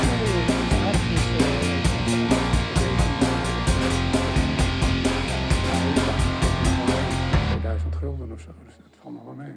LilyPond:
<<
  \new Staff \with { instrumentName = "Overdriven electric guitar" } { \clef bass \time 4/4 \key bes \lydian \tempo 4 = 131 <bes, f bes>8 <bes, f bes>8 <bes, f bes>8 <bes, f bes>8 <bes, f bes>8 <bes, f bes>8 <bes, f bes>8 <bes, f bes>8 | <bes, f bes>8 <bes, f bes>8 <bes, f bes>8 <bes, f bes>8 <bes, f bes>8 <bes, f bes>8 <bes, f bes>8 <bes, f bes>8 | <f, c f>8 <f, c f>8 <f, c f>8 <f, c f>8 <f, c f>8 <f, c f>8 <f, c f>8 <f, c f>8 | <f, c f>8 <f, c f>8 <f, c f>8 <f, c f>8 <f, c f>8 <f, c f>8 <f, c f>8 <f, c f>8 |
<d, a, d>8 r2. r8 | }
  \new Staff \with { instrumentName = "Overdriven electric guitar" } { \clef bass \time 4/4 \key bes \lydian <bes, f bes>8 <bes, f bes>8 <bes, f bes>8 <bes, f bes>8 <bes, f bes>8 <bes, f bes>8 <bes, f bes>8 <bes, f bes>8 | <bes, f bes>8 <bes, f bes>8 <bes, f bes>8 <bes, f bes>8 <bes, f bes>8 <bes, f bes>8 <bes, f bes>8 <bes, f bes>8 | <f, c f>8 <f, c f>8 <f, c f>8 <f, c f>8 <f, c f>8 <f, c f>8 <f, c f>8 <f, c f>8 | <f, c f>8 <f, c f>8 <f, c f>8 <f, c f>8 <f, c f>8 <f, c f>8 <f, c f>8 <f, c f>8 |
<d, a, d>8 r2. r8 | }
  \new Staff \with { instrumentName = "Picked electric bass" } { \clef bass \time 4/4 \key bes \lydian bes,,8 bes,,8 bes,,8 g,8 bes,,8 bes,,8 bes,,8 f,8 | bes,,8 bes,8 bes,,4 bes,,4 bes,,8 bes,,8 | f,,8 f,,8 f,,8 d,8 f,,8 f,,8 f,,8 c,8 | f,,8 f,8 f,,4 f,,4 f,,8 f,,8 |
d,,8 r2. r8 | }
  \new DrumStaff \with { instrumentName = "Drums" } \drummode { \time 4/4 <hh bd>8 hh8 <hh sn>8 <hh bd>8 <hh bd>8 <hh bd>8 <hh sn>8 hh8 | <hh bd>8 hh8 <hh sn>8 <hh bd>8 <hh bd>8 <hh bd>8 <hh sn>8 hh8 | <hh bd>16 sn16 hh8 <hh sn>8 <hh bd>8 <hh bd>8 <hh bd>8 <hh sn>8 hh8 | <hh bd>16 sn16 hh8 <hh sn>8 <hh bd>8 <hh bd>8 <hh bd>8 <hh sn>8 hh8 |
<bd tomfh>4 r4 r4 r4 | }
>>